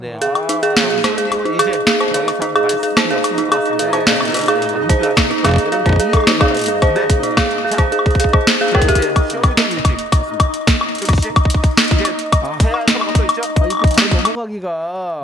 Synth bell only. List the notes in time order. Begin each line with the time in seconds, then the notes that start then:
0.22 G#4
0.49 D#4
0.63 G#4
0.90 G#4
1.04 C5
1.18 G#4
1.45 D#4
1.59 G#4
1.87 G#4
2.00 C5
2.14 G#4
2.42 D#4
2.55 G#4
2.83 G#4
2.97 C5
3.11 G#4
3.38 D#4
3.52 G#4
3.79 G#4
3.93 C5
4.07 G#4
4.34 D#4
4.48 G#4
4.76 G#4
4.89 C5
5.03 G#4
5.31 D#4
5.44 G#4
5.72 G#4
5.86 C5
6.00 G#4
6.27 D#4
6.41 G#4
6.68 G#4
6.82 C5
6.96 G#4
7.23 D#4
7.37 G#4
7.65 G#4
7.78 C5
7.92 G#4
8.20 G#4
8.33 C5
8.61 G#4
8.75 A#4
8.88 G4